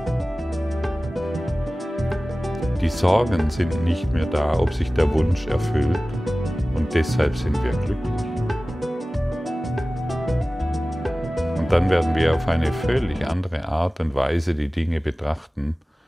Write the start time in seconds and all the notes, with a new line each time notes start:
Already playing: D3 G3 B3 E4 G4 E5
0.06 B1 B4, high conga, shaker
0.20 D4, kick, shaker
0.38 D2 E4, shaker
0.52 D5, high bongo, high conga, shaker
0.71 shaker
0.83 G4, kick, cross-stick, shaker
1.03 high bongo, low conga, shaker
1.10 E5
1.16 E2 B4 D5, shaker
1.34 D4, high conga, shaker
1.48 E1, kick, shaker
1.66 D4, high bongo, shaker
1.80 E4, shaker
1.98 E1, low conga, shaker
2.12 kick, cross-stick, shaker
2.29 high bongo, shaker
2.44 G4, shaker
2.62 B1 B4, high conga, low conga, shaker
2.75 D4, kick, shaker
2.94 D2 E4, shaker
3.08 shaker
3.26 shaker
3.39 G4, kick, cross-stick, high bongo, shaker
3.57 high bongo, low conga, shaker
3.71 E2 B4, high conga, shaker
3.89 D4, shaker
4.03 B1 F#3 A3 F#4, kick, shaker
4.21 D4, high bongo, shaker
4.35 F#4, shaker
4.54 B1, low conga, shaker
4.67 kick, cross-stick, shaker
4.85 high bongo, shaker
4.99 A4, high conga, shaker
5.17 F#1 B4, high conga, shaker
5.31 D4, kick, shaker
5.49 A1 F#4, shaker
5.63 high bongo, high conga, shaker
5.82 shaker
5.94 A4, kick, cross-stick, shaker
6.13 high bongo, low conga, shaker
6.26 F#1 B4, shaker
6.45 D4, high conga, shaker
6.59 B1, kick, shaker
6.77 D4, high bongo, shaker
6.90 F#4, shaker
7.09 B1, low conga, shaker
7.22 kick, cross-stick, shaker
7.41 high bongo, shaker
7.54 A4, shaker
7.72 F#1 B4, high conga, low conga, shaker
7.86 D4, kick, shaker
8.04 A1 F#4, shaker
8.18 E2, shaker
8.37 A1, shaker
8.49 A4, kick, cross-stick, high bongo, shaker
8.68 D2, high bongo, low conga, shaker
8.82 B4, high conga, shaker
9.00 D4, shaker
9.14 E1 E3 G3 E4 D5, kick, shaker
9.32 D4, high bongo, shaker
9.45 E4 F#5, shaker
9.64 E1, low conga, shaker
9.78 kick, cross-stick, shaker
9.96 high bongo, shaker
10.09 G4 E5, high conga, shaker
10.27 B1 B4, high conga, shaker
10.41 D4 F#5, kick, shaker
10.60 D2 E4, shaker
10.73 high bongo, high conga, shaker
10.92 shaker
10.99 F#5
11.05 B4 E5, kick, cross-stick, shaker
11.24 high bongo, low conga, shaker
11.37 E2 B4, shaker
11.55 D4, high conga, shaker
11.69 E1 A3 F#5, kick, shaker
11.87 D4, high bongo, shaker
12.01 E4, shaker
12.19 E1, low conga, shaker
12.33 kick, cross-stick, shaker
12.51 high bongo, shaker
12.65 G4, shaker
12.83 B1 B4, high conga, low conga, shaker
12.97 D4, kick, shaker
13.15 D2 E4, shaker
13.29 shaker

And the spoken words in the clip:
Die Sorgen sind nicht mehr da, ob sich der Wunsch erfüllt und deshalb sind wir glücklich. Und dann werden wir auf eine völlig andere Art und Weise die Dinge betrachten